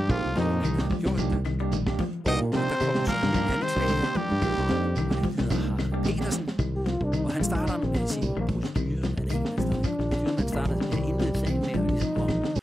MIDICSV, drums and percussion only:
0, 0, Header, 1, 3, 480
1, 0, Start_track
1, 0, Key_signature, -3, "minor"
1, 0, Tempo, 542005
1, 89, Time_signature, 4, 2, 24, 8
1, 11151, End_track
2, 0, Start_track
2, 0, Title_t, "Shekere"
2, 86, Note_on_c, 9, 82, 83
2, 174, Note_off_c, 9, 82, 0
2, 330, Note_on_c, 9, 82, 32
2, 418, Note_off_c, 9, 82, 0
2, 571, Note_on_c, 9, 82, 91
2, 660, Note_off_c, 9, 82, 0
2, 811, Note_on_c, 9, 82, 33
2, 900, Note_off_c, 9, 82, 0
2, 1048, Note_on_c, 9, 82, 102
2, 1137, Note_off_c, 9, 82, 0
2, 1286, Note_on_c, 9, 82, 30
2, 1374, Note_off_c, 9, 82, 0
2, 1528, Note_on_c, 9, 82, 100
2, 1616, Note_off_c, 9, 82, 0
2, 1768, Note_on_c, 9, 82, 30
2, 1857, Note_off_c, 9, 82, 0
2, 1999, Note_on_c, 9, 82, 90
2, 2088, Note_off_c, 9, 82, 0
2, 2244, Note_on_c, 9, 82, 31
2, 2332, Note_off_c, 9, 82, 0
2, 2482, Note_on_c, 9, 82, 78
2, 2570, Note_off_c, 9, 82, 0
2, 2721, Note_on_c, 9, 82, 30
2, 2810, Note_off_c, 9, 82, 0
2, 2961, Note_on_c, 9, 82, 99
2, 3049, Note_off_c, 9, 82, 0
2, 3197, Note_on_c, 9, 82, 29
2, 3285, Note_off_c, 9, 82, 0
2, 3433, Note_on_c, 9, 82, 87
2, 3521, Note_off_c, 9, 82, 0
2, 3679, Note_on_c, 9, 82, 29
2, 3768, Note_off_c, 9, 82, 0
2, 3913, Note_on_c, 9, 82, 93
2, 4002, Note_off_c, 9, 82, 0
2, 4157, Note_on_c, 9, 82, 29
2, 4245, Note_off_c, 9, 82, 0
2, 4391, Note_on_c, 9, 82, 83
2, 4480, Note_off_c, 9, 82, 0
2, 4634, Note_on_c, 9, 82, 28
2, 4723, Note_off_c, 9, 82, 0
2, 4875, Note_on_c, 9, 82, 97
2, 4964, Note_off_c, 9, 82, 0
2, 5121, Note_on_c, 9, 82, 27
2, 5209, Note_off_c, 9, 82, 0
2, 5351, Note_on_c, 9, 82, 96
2, 5440, Note_off_c, 9, 82, 0
2, 5597, Note_on_c, 9, 82, 31
2, 5686, Note_off_c, 9, 82, 0
2, 5836, Note_on_c, 9, 82, 86
2, 5924, Note_off_c, 9, 82, 0
2, 6069, Note_on_c, 9, 82, 29
2, 6158, Note_off_c, 9, 82, 0
2, 6312, Note_on_c, 9, 82, 81
2, 6401, Note_off_c, 9, 82, 0
2, 6554, Note_on_c, 9, 82, 29
2, 6643, Note_off_c, 9, 82, 0
2, 6792, Note_on_c, 9, 82, 95
2, 6881, Note_off_c, 9, 82, 0
2, 7042, Note_on_c, 9, 82, 29
2, 7131, Note_off_c, 9, 82, 0
2, 7280, Note_on_c, 9, 82, 98
2, 7368, Note_off_c, 9, 82, 0
2, 7513, Note_on_c, 9, 82, 30
2, 7602, Note_off_c, 9, 82, 0
2, 7757, Note_on_c, 9, 82, 87
2, 7845, Note_off_c, 9, 82, 0
2, 7995, Note_on_c, 9, 82, 29
2, 8083, Note_off_c, 9, 82, 0
2, 8235, Note_on_c, 9, 82, 78
2, 8323, Note_off_c, 9, 82, 0
2, 8480, Note_on_c, 9, 82, 26
2, 8569, Note_off_c, 9, 82, 0
2, 8710, Note_on_c, 9, 82, 89
2, 8798, Note_off_c, 9, 82, 0
2, 8955, Note_on_c, 9, 82, 29
2, 9043, Note_off_c, 9, 82, 0
2, 9190, Note_on_c, 9, 82, 85
2, 9279, Note_off_c, 9, 82, 0
2, 9431, Note_on_c, 9, 82, 27
2, 9520, Note_off_c, 9, 82, 0
2, 9665, Note_on_c, 9, 82, 80
2, 9753, Note_off_c, 9, 82, 0
2, 9909, Note_on_c, 9, 82, 31
2, 9998, Note_off_c, 9, 82, 0
2, 10149, Note_on_c, 9, 82, 85
2, 10238, Note_off_c, 9, 82, 0
2, 10390, Note_on_c, 9, 82, 28
2, 10478, Note_off_c, 9, 82, 0
2, 10627, Note_on_c, 9, 82, 100
2, 10716, Note_off_c, 9, 82, 0
2, 10880, Note_on_c, 9, 82, 30
2, 10968, Note_off_c, 9, 82, 0
2, 11120, Note_on_c, 9, 82, 96
2, 11151, Note_off_c, 9, 82, 0
2, 11151, End_track
3, 0, Start_track
3, 0, Title_t, "Drums"
3, 83, Note_on_c, 9, 42, 64
3, 85, Note_on_c, 9, 36, 97
3, 91, Note_on_c, 9, 75, 70
3, 172, Note_off_c, 9, 42, 0
3, 174, Note_off_c, 9, 36, 0
3, 179, Note_off_c, 9, 75, 0
3, 219, Note_on_c, 9, 42, 32
3, 307, Note_off_c, 9, 42, 0
3, 316, Note_on_c, 9, 63, 93
3, 320, Note_on_c, 9, 42, 45
3, 327, Note_on_c, 9, 38, 73
3, 405, Note_off_c, 9, 63, 0
3, 409, Note_off_c, 9, 42, 0
3, 416, Note_off_c, 9, 38, 0
3, 455, Note_on_c, 9, 42, 32
3, 544, Note_off_c, 9, 42, 0
3, 557, Note_on_c, 9, 64, 73
3, 560, Note_on_c, 9, 42, 74
3, 575, Note_on_c, 9, 75, 68
3, 645, Note_off_c, 9, 64, 0
3, 649, Note_off_c, 9, 42, 0
3, 664, Note_off_c, 9, 75, 0
3, 687, Note_on_c, 9, 42, 37
3, 695, Note_on_c, 9, 38, 79
3, 776, Note_off_c, 9, 42, 0
3, 783, Note_off_c, 9, 38, 0
3, 795, Note_on_c, 9, 63, 91
3, 795, Note_on_c, 9, 64, 87
3, 798, Note_on_c, 9, 46, 73
3, 803, Note_on_c, 9, 36, 76
3, 883, Note_off_c, 9, 63, 0
3, 883, Note_off_c, 9, 64, 0
3, 886, Note_off_c, 9, 46, 0
3, 892, Note_off_c, 9, 36, 0
3, 927, Note_on_c, 9, 42, 37
3, 934, Note_on_c, 9, 38, 85
3, 1016, Note_off_c, 9, 42, 0
3, 1023, Note_off_c, 9, 38, 0
3, 1035, Note_on_c, 9, 42, 68
3, 1041, Note_on_c, 9, 36, 79
3, 1044, Note_on_c, 9, 75, 72
3, 1124, Note_off_c, 9, 42, 0
3, 1130, Note_off_c, 9, 36, 0
3, 1132, Note_off_c, 9, 75, 0
3, 1164, Note_on_c, 9, 63, 76
3, 1169, Note_on_c, 9, 42, 30
3, 1172, Note_on_c, 9, 36, 65
3, 1252, Note_off_c, 9, 63, 0
3, 1258, Note_off_c, 9, 42, 0
3, 1261, Note_off_c, 9, 36, 0
3, 1282, Note_on_c, 9, 42, 52
3, 1287, Note_on_c, 9, 75, 75
3, 1290, Note_on_c, 9, 38, 26
3, 1371, Note_off_c, 9, 42, 0
3, 1376, Note_off_c, 9, 75, 0
3, 1378, Note_off_c, 9, 38, 0
3, 1411, Note_on_c, 9, 42, 35
3, 1500, Note_off_c, 9, 42, 0
3, 1522, Note_on_c, 9, 63, 92
3, 1523, Note_on_c, 9, 42, 68
3, 1611, Note_off_c, 9, 42, 0
3, 1611, Note_off_c, 9, 63, 0
3, 1652, Note_on_c, 9, 36, 73
3, 1655, Note_on_c, 9, 38, 73
3, 1658, Note_on_c, 9, 75, 61
3, 1740, Note_off_c, 9, 36, 0
3, 1743, Note_off_c, 9, 38, 0
3, 1747, Note_off_c, 9, 75, 0
3, 1759, Note_on_c, 9, 46, 65
3, 1761, Note_on_c, 9, 63, 99
3, 1761, Note_on_c, 9, 64, 91
3, 1762, Note_on_c, 9, 36, 75
3, 1848, Note_off_c, 9, 46, 0
3, 1849, Note_off_c, 9, 63, 0
3, 1849, Note_off_c, 9, 64, 0
3, 1851, Note_off_c, 9, 36, 0
3, 1887, Note_on_c, 9, 42, 36
3, 1975, Note_off_c, 9, 42, 0
3, 2000, Note_on_c, 9, 75, 68
3, 2001, Note_on_c, 9, 42, 62
3, 2002, Note_on_c, 9, 36, 92
3, 2089, Note_off_c, 9, 75, 0
3, 2090, Note_off_c, 9, 36, 0
3, 2090, Note_off_c, 9, 42, 0
3, 2132, Note_on_c, 9, 42, 36
3, 2221, Note_off_c, 9, 42, 0
3, 2232, Note_on_c, 9, 42, 56
3, 2238, Note_on_c, 9, 63, 85
3, 2239, Note_on_c, 9, 38, 68
3, 2321, Note_off_c, 9, 42, 0
3, 2327, Note_off_c, 9, 63, 0
3, 2328, Note_off_c, 9, 38, 0
3, 2377, Note_on_c, 9, 38, 31
3, 2465, Note_off_c, 9, 38, 0
3, 2480, Note_on_c, 9, 42, 80
3, 2484, Note_on_c, 9, 75, 78
3, 2568, Note_off_c, 9, 42, 0
3, 2573, Note_off_c, 9, 75, 0
3, 2604, Note_on_c, 9, 42, 37
3, 2611, Note_on_c, 9, 38, 75
3, 2612, Note_on_c, 9, 63, 78
3, 2693, Note_off_c, 9, 42, 0
3, 2700, Note_off_c, 9, 38, 0
3, 2701, Note_off_c, 9, 63, 0
3, 2716, Note_on_c, 9, 46, 75
3, 2717, Note_on_c, 9, 63, 87
3, 2717, Note_on_c, 9, 64, 91
3, 2719, Note_on_c, 9, 36, 72
3, 2723, Note_on_c, 9, 38, 33
3, 2805, Note_off_c, 9, 46, 0
3, 2805, Note_off_c, 9, 63, 0
3, 2805, Note_off_c, 9, 64, 0
3, 2808, Note_off_c, 9, 36, 0
3, 2812, Note_off_c, 9, 38, 0
3, 2852, Note_on_c, 9, 42, 38
3, 2859, Note_on_c, 9, 38, 80
3, 2940, Note_off_c, 9, 42, 0
3, 2947, Note_off_c, 9, 38, 0
3, 2958, Note_on_c, 9, 75, 64
3, 2961, Note_on_c, 9, 36, 80
3, 2961, Note_on_c, 9, 42, 81
3, 3046, Note_off_c, 9, 75, 0
3, 3049, Note_off_c, 9, 36, 0
3, 3049, Note_off_c, 9, 42, 0
3, 3087, Note_on_c, 9, 63, 76
3, 3089, Note_on_c, 9, 36, 63
3, 3175, Note_off_c, 9, 63, 0
3, 3177, Note_off_c, 9, 36, 0
3, 3196, Note_on_c, 9, 42, 53
3, 3199, Note_on_c, 9, 75, 71
3, 3203, Note_on_c, 9, 38, 29
3, 3285, Note_off_c, 9, 42, 0
3, 3288, Note_off_c, 9, 75, 0
3, 3292, Note_off_c, 9, 38, 0
3, 3323, Note_on_c, 9, 42, 36
3, 3330, Note_on_c, 9, 38, 31
3, 3411, Note_off_c, 9, 42, 0
3, 3418, Note_off_c, 9, 38, 0
3, 3433, Note_on_c, 9, 42, 69
3, 3436, Note_on_c, 9, 63, 86
3, 3440, Note_on_c, 9, 38, 30
3, 3521, Note_off_c, 9, 42, 0
3, 3525, Note_off_c, 9, 63, 0
3, 3528, Note_off_c, 9, 38, 0
3, 3569, Note_on_c, 9, 38, 73
3, 3574, Note_on_c, 9, 75, 60
3, 3658, Note_off_c, 9, 38, 0
3, 3663, Note_off_c, 9, 75, 0
3, 3671, Note_on_c, 9, 42, 54
3, 3678, Note_on_c, 9, 63, 109
3, 3678, Note_on_c, 9, 64, 88
3, 3760, Note_off_c, 9, 42, 0
3, 3767, Note_off_c, 9, 63, 0
3, 3767, Note_off_c, 9, 64, 0
3, 3799, Note_on_c, 9, 63, 80
3, 3807, Note_on_c, 9, 42, 35
3, 3887, Note_off_c, 9, 63, 0
3, 3895, Note_off_c, 9, 42, 0
3, 3909, Note_on_c, 9, 42, 67
3, 3914, Note_on_c, 9, 36, 82
3, 3928, Note_on_c, 9, 75, 68
3, 3998, Note_off_c, 9, 42, 0
3, 4003, Note_off_c, 9, 36, 0
3, 4016, Note_off_c, 9, 75, 0
3, 4039, Note_on_c, 9, 42, 32
3, 4046, Note_on_c, 9, 38, 32
3, 4128, Note_off_c, 9, 42, 0
3, 4135, Note_off_c, 9, 38, 0
3, 4148, Note_on_c, 9, 42, 45
3, 4152, Note_on_c, 9, 63, 100
3, 4155, Note_on_c, 9, 38, 74
3, 4237, Note_off_c, 9, 42, 0
3, 4240, Note_off_c, 9, 63, 0
3, 4244, Note_off_c, 9, 38, 0
3, 4280, Note_on_c, 9, 42, 35
3, 4369, Note_off_c, 9, 42, 0
3, 4389, Note_on_c, 9, 42, 69
3, 4395, Note_on_c, 9, 64, 65
3, 4396, Note_on_c, 9, 38, 30
3, 4408, Note_on_c, 9, 75, 78
3, 4477, Note_off_c, 9, 42, 0
3, 4483, Note_off_c, 9, 64, 0
3, 4485, Note_off_c, 9, 38, 0
3, 4497, Note_off_c, 9, 75, 0
3, 4519, Note_on_c, 9, 42, 35
3, 4523, Note_on_c, 9, 63, 72
3, 4527, Note_on_c, 9, 38, 77
3, 4608, Note_off_c, 9, 42, 0
3, 4612, Note_off_c, 9, 63, 0
3, 4615, Note_off_c, 9, 38, 0
3, 4632, Note_on_c, 9, 63, 94
3, 4632, Note_on_c, 9, 64, 81
3, 4634, Note_on_c, 9, 46, 68
3, 4636, Note_on_c, 9, 36, 71
3, 4720, Note_off_c, 9, 63, 0
3, 4720, Note_off_c, 9, 64, 0
3, 4722, Note_off_c, 9, 46, 0
3, 4724, Note_off_c, 9, 36, 0
3, 4757, Note_on_c, 9, 42, 36
3, 4764, Note_on_c, 9, 38, 80
3, 4846, Note_off_c, 9, 42, 0
3, 4853, Note_off_c, 9, 38, 0
3, 4875, Note_on_c, 9, 36, 73
3, 4878, Note_on_c, 9, 38, 57
3, 4882, Note_on_c, 9, 75, 72
3, 4963, Note_off_c, 9, 36, 0
3, 4967, Note_off_c, 9, 38, 0
3, 4970, Note_off_c, 9, 75, 0
3, 5002, Note_on_c, 9, 63, 81
3, 5090, Note_off_c, 9, 63, 0
3, 5124, Note_on_c, 9, 38, 66
3, 5126, Note_on_c, 9, 75, 76
3, 5213, Note_off_c, 9, 38, 0
3, 5215, Note_off_c, 9, 75, 0
3, 5358, Note_on_c, 9, 63, 92
3, 5359, Note_on_c, 9, 38, 68
3, 5447, Note_off_c, 9, 38, 0
3, 5447, Note_off_c, 9, 63, 0
3, 5498, Note_on_c, 9, 38, 72
3, 5499, Note_on_c, 9, 75, 62
3, 5587, Note_off_c, 9, 38, 0
3, 5587, Note_off_c, 9, 75, 0
3, 5595, Note_on_c, 9, 63, 97
3, 5595, Note_on_c, 9, 64, 85
3, 5600, Note_on_c, 9, 38, 86
3, 5683, Note_off_c, 9, 63, 0
3, 5683, Note_off_c, 9, 64, 0
3, 5688, Note_off_c, 9, 38, 0
3, 5726, Note_on_c, 9, 63, 71
3, 5736, Note_on_c, 9, 38, 81
3, 5815, Note_off_c, 9, 63, 0
3, 5825, Note_off_c, 9, 38, 0
3, 5835, Note_on_c, 9, 36, 87
3, 5837, Note_on_c, 9, 42, 58
3, 5838, Note_on_c, 9, 75, 62
3, 5844, Note_on_c, 9, 38, 23
3, 5924, Note_off_c, 9, 36, 0
3, 5925, Note_off_c, 9, 42, 0
3, 5926, Note_off_c, 9, 75, 0
3, 5932, Note_off_c, 9, 38, 0
3, 6076, Note_on_c, 9, 63, 90
3, 6079, Note_on_c, 9, 42, 50
3, 6087, Note_on_c, 9, 38, 59
3, 6165, Note_off_c, 9, 63, 0
3, 6168, Note_off_c, 9, 42, 0
3, 6175, Note_off_c, 9, 38, 0
3, 6206, Note_on_c, 9, 36, 64
3, 6294, Note_off_c, 9, 36, 0
3, 6316, Note_on_c, 9, 75, 63
3, 6320, Note_on_c, 9, 42, 78
3, 6404, Note_off_c, 9, 75, 0
3, 6408, Note_off_c, 9, 42, 0
3, 6446, Note_on_c, 9, 42, 33
3, 6453, Note_on_c, 9, 38, 68
3, 6535, Note_off_c, 9, 42, 0
3, 6542, Note_off_c, 9, 38, 0
3, 6554, Note_on_c, 9, 63, 79
3, 6554, Note_on_c, 9, 64, 81
3, 6559, Note_on_c, 9, 42, 57
3, 6642, Note_off_c, 9, 63, 0
3, 6642, Note_off_c, 9, 64, 0
3, 6648, Note_off_c, 9, 42, 0
3, 6687, Note_on_c, 9, 36, 65
3, 6688, Note_on_c, 9, 42, 36
3, 6776, Note_off_c, 9, 36, 0
3, 6776, Note_off_c, 9, 42, 0
3, 6793, Note_on_c, 9, 75, 60
3, 6797, Note_on_c, 9, 36, 66
3, 6800, Note_on_c, 9, 42, 74
3, 6882, Note_off_c, 9, 75, 0
3, 6885, Note_off_c, 9, 36, 0
3, 6888, Note_off_c, 9, 42, 0
3, 6925, Note_on_c, 9, 42, 33
3, 6932, Note_on_c, 9, 38, 26
3, 7013, Note_off_c, 9, 42, 0
3, 7020, Note_off_c, 9, 38, 0
3, 7035, Note_on_c, 9, 42, 54
3, 7035, Note_on_c, 9, 64, 67
3, 7036, Note_on_c, 9, 36, 67
3, 7039, Note_on_c, 9, 75, 72
3, 7042, Note_on_c, 9, 38, 68
3, 7123, Note_off_c, 9, 64, 0
3, 7124, Note_off_c, 9, 36, 0
3, 7124, Note_off_c, 9, 42, 0
3, 7127, Note_off_c, 9, 75, 0
3, 7131, Note_off_c, 9, 38, 0
3, 7166, Note_on_c, 9, 42, 33
3, 7173, Note_on_c, 9, 38, 65
3, 7254, Note_off_c, 9, 42, 0
3, 7261, Note_off_c, 9, 38, 0
3, 7276, Note_on_c, 9, 63, 78
3, 7282, Note_on_c, 9, 42, 57
3, 7364, Note_off_c, 9, 63, 0
3, 7370, Note_off_c, 9, 42, 0
3, 7412, Note_on_c, 9, 75, 57
3, 7501, Note_off_c, 9, 75, 0
3, 7515, Note_on_c, 9, 46, 59
3, 7516, Note_on_c, 9, 36, 67
3, 7519, Note_on_c, 9, 63, 90
3, 7519, Note_on_c, 9, 64, 75
3, 7604, Note_off_c, 9, 46, 0
3, 7605, Note_off_c, 9, 36, 0
3, 7608, Note_off_c, 9, 63, 0
3, 7608, Note_off_c, 9, 64, 0
3, 7647, Note_on_c, 9, 42, 32
3, 7654, Note_on_c, 9, 38, 73
3, 7735, Note_off_c, 9, 42, 0
3, 7742, Note_off_c, 9, 38, 0
3, 7751, Note_on_c, 9, 42, 57
3, 7755, Note_on_c, 9, 36, 78
3, 7762, Note_on_c, 9, 75, 63
3, 7839, Note_off_c, 9, 42, 0
3, 7844, Note_off_c, 9, 36, 0
3, 7850, Note_off_c, 9, 75, 0
3, 7996, Note_on_c, 9, 42, 49
3, 8002, Note_on_c, 9, 63, 85
3, 8003, Note_on_c, 9, 38, 66
3, 8085, Note_off_c, 9, 42, 0
3, 8091, Note_off_c, 9, 63, 0
3, 8092, Note_off_c, 9, 38, 0
3, 8125, Note_on_c, 9, 36, 74
3, 8214, Note_off_c, 9, 36, 0
3, 8228, Note_on_c, 9, 42, 65
3, 8250, Note_on_c, 9, 75, 74
3, 8317, Note_off_c, 9, 42, 0
3, 8338, Note_off_c, 9, 75, 0
3, 8367, Note_on_c, 9, 38, 66
3, 8456, Note_off_c, 9, 38, 0
3, 8474, Note_on_c, 9, 46, 63
3, 8481, Note_on_c, 9, 63, 87
3, 8481, Note_on_c, 9, 64, 85
3, 8562, Note_off_c, 9, 46, 0
3, 8569, Note_off_c, 9, 63, 0
3, 8569, Note_off_c, 9, 64, 0
3, 8607, Note_on_c, 9, 36, 69
3, 8607, Note_on_c, 9, 42, 33
3, 8614, Note_on_c, 9, 38, 32
3, 8695, Note_off_c, 9, 36, 0
3, 8696, Note_off_c, 9, 42, 0
3, 8703, Note_off_c, 9, 38, 0
3, 8716, Note_on_c, 9, 36, 76
3, 8717, Note_on_c, 9, 42, 68
3, 8723, Note_on_c, 9, 75, 66
3, 8724, Note_on_c, 9, 38, 28
3, 8804, Note_off_c, 9, 36, 0
3, 8806, Note_off_c, 9, 42, 0
3, 8812, Note_off_c, 9, 75, 0
3, 8813, Note_off_c, 9, 38, 0
3, 8848, Note_on_c, 9, 42, 31
3, 8855, Note_on_c, 9, 38, 28
3, 8936, Note_off_c, 9, 42, 0
3, 8943, Note_off_c, 9, 38, 0
3, 8956, Note_on_c, 9, 36, 61
3, 8957, Note_on_c, 9, 42, 51
3, 8963, Note_on_c, 9, 75, 76
3, 8964, Note_on_c, 9, 38, 71
3, 9045, Note_off_c, 9, 36, 0
3, 9045, Note_off_c, 9, 42, 0
3, 9052, Note_off_c, 9, 38, 0
3, 9052, Note_off_c, 9, 75, 0
3, 9091, Note_on_c, 9, 38, 72
3, 9180, Note_off_c, 9, 38, 0
3, 9194, Note_on_c, 9, 63, 88
3, 9195, Note_on_c, 9, 42, 61
3, 9282, Note_off_c, 9, 63, 0
3, 9283, Note_off_c, 9, 42, 0
3, 9328, Note_on_c, 9, 75, 65
3, 9417, Note_off_c, 9, 75, 0
3, 9434, Note_on_c, 9, 63, 97
3, 9434, Note_on_c, 9, 64, 86
3, 9435, Note_on_c, 9, 42, 50
3, 9437, Note_on_c, 9, 36, 69
3, 9523, Note_off_c, 9, 63, 0
3, 9523, Note_off_c, 9, 64, 0
3, 9524, Note_off_c, 9, 42, 0
3, 9525, Note_off_c, 9, 36, 0
3, 9562, Note_on_c, 9, 63, 74
3, 9575, Note_on_c, 9, 38, 73
3, 9651, Note_off_c, 9, 63, 0
3, 9663, Note_off_c, 9, 38, 0
3, 9677, Note_on_c, 9, 36, 83
3, 9677, Note_on_c, 9, 42, 71
3, 9678, Note_on_c, 9, 75, 63
3, 9766, Note_off_c, 9, 36, 0
3, 9766, Note_off_c, 9, 42, 0
3, 9767, Note_off_c, 9, 75, 0
3, 9914, Note_on_c, 9, 63, 87
3, 9917, Note_on_c, 9, 42, 50
3, 9925, Note_on_c, 9, 38, 68
3, 10002, Note_off_c, 9, 63, 0
3, 10006, Note_off_c, 9, 42, 0
3, 10013, Note_off_c, 9, 38, 0
3, 10048, Note_on_c, 9, 36, 73
3, 10053, Note_on_c, 9, 38, 30
3, 10137, Note_off_c, 9, 36, 0
3, 10141, Note_off_c, 9, 38, 0
3, 10150, Note_on_c, 9, 64, 74
3, 10155, Note_on_c, 9, 75, 67
3, 10156, Note_on_c, 9, 42, 74
3, 10239, Note_off_c, 9, 64, 0
3, 10244, Note_off_c, 9, 75, 0
3, 10245, Note_off_c, 9, 42, 0
3, 10283, Note_on_c, 9, 63, 75
3, 10289, Note_on_c, 9, 42, 34
3, 10296, Note_on_c, 9, 38, 60
3, 10371, Note_off_c, 9, 63, 0
3, 10378, Note_off_c, 9, 42, 0
3, 10385, Note_off_c, 9, 38, 0
3, 10398, Note_on_c, 9, 42, 55
3, 10400, Note_on_c, 9, 63, 77
3, 10400, Note_on_c, 9, 64, 85
3, 10486, Note_off_c, 9, 42, 0
3, 10489, Note_off_c, 9, 63, 0
3, 10489, Note_off_c, 9, 64, 0
3, 10529, Note_on_c, 9, 36, 68
3, 10530, Note_on_c, 9, 42, 36
3, 10617, Note_off_c, 9, 36, 0
3, 10619, Note_off_c, 9, 42, 0
3, 10636, Note_on_c, 9, 75, 63
3, 10638, Note_on_c, 9, 42, 75
3, 10639, Note_on_c, 9, 36, 74
3, 10645, Note_on_c, 9, 38, 30
3, 10725, Note_off_c, 9, 75, 0
3, 10726, Note_off_c, 9, 42, 0
3, 10728, Note_off_c, 9, 36, 0
3, 10733, Note_off_c, 9, 38, 0
3, 10768, Note_on_c, 9, 63, 74
3, 10772, Note_on_c, 9, 42, 34
3, 10779, Note_on_c, 9, 38, 27
3, 10857, Note_off_c, 9, 63, 0
3, 10860, Note_off_c, 9, 42, 0
3, 10867, Note_off_c, 9, 38, 0
3, 10877, Note_on_c, 9, 75, 67
3, 10878, Note_on_c, 9, 42, 51
3, 10880, Note_on_c, 9, 36, 66
3, 10883, Note_on_c, 9, 64, 79
3, 10885, Note_on_c, 9, 38, 64
3, 10965, Note_off_c, 9, 75, 0
3, 10966, Note_off_c, 9, 42, 0
3, 10968, Note_off_c, 9, 36, 0
3, 10972, Note_off_c, 9, 64, 0
3, 10974, Note_off_c, 9, 38, 0
3, 11013, Note_on_c, 9, 42, 33
3, 11020, Note_on_c, 9, 38, 73
3, 11101, Note_off_c, 9, 42, 0
3, 11108, Note_off_c, 9, 38, 0
3, 11121, Note_on_c, 9, 42, 65
3, 11123, Note_on_c, 9, 63, 82
3, 11151, Note_off_c, 9, 42, 0
3, 11151, Note_off_c, 9, 63, 0
3, 11151, End_track
0, 0, End_of_file